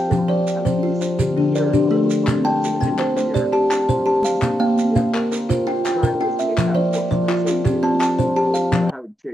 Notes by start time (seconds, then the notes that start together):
Already playing: G4 F5 G5
0.11 F3, shekere
0.28 F3 C5 D5
0.47 shekere
0.65 F3 C5, shekere
0.83 F4
1.01 C5, shekere
1.19 D3 G4, shekere
1.37 D3 D4
1.55 A#4 D5, shekere
1.73 D4 G4, shekere
1.91 A3 A4
2.10 shekere
2.27 C4, clap, shekere
2.45 C4 G5 A5
2.64 shekere
2.81 C4 G5 A5, shekere
2.99 C5, clap
3.17 C5, clap, shekere
3.34 G4 D5, clap, shekere
3.53 G4 A5, clap
3.70 A5, clap, shekere
3.89 C5, shekere
4.06 G4 A5
4.24 F5, shekere
4.42 A#3, clap, shekere
4.60 A#3 F5 G5
4.78 shekere
4.96 A#3 F5, shekere
5.14 A#4, clap
5.32 A#4, clap, shekere
5.49 F4 C5, clap, shekere
5.67 F4 G5, clap
5.85 G5, clap, shekere
6.03 A#4, shekere
6.21 F4 G5
6.39 E5, shekere
6.57 F3, clap, shekere
6.74 F3 C5 D5
6.93 shekere
7.11 F3 C5 D5, shekere
7.28 F4, clap
7.47 F4, clap, shekere
7.65 C4 G4, clap, shekere
7.83 C4 A5, clap
7.99 A5, clap, shekere
8.18 C5, shekere
8.36 G4 A5
8.54 F5, shekere
8.72 F3, clap, shekere